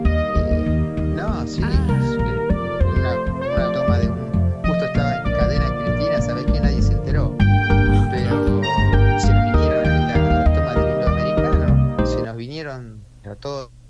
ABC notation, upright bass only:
X:1
M:4/4
L:1/16
Q:1/4=98
K:Eblyd
V:1 name="Upright bass" clef=bass
E,, z E,, E,, E,, z E,, z E,, z E,, E,, C,, z B,,, z | F,, z F,, F,, z F,, z F, z F,, F,, z F,, z F, z | B,,, z B,,, B,,, B,,, z B,,, z B,,, z B,,, B,,, G,,, z F,,, z | G,,, z G,,, G,,, z G,,, z G,, z G,,, G,,, z G,,, z E,, z |
E,, z E,, E,, E,, z E,, z E,, z E,, E,, C,, z B,,, z |]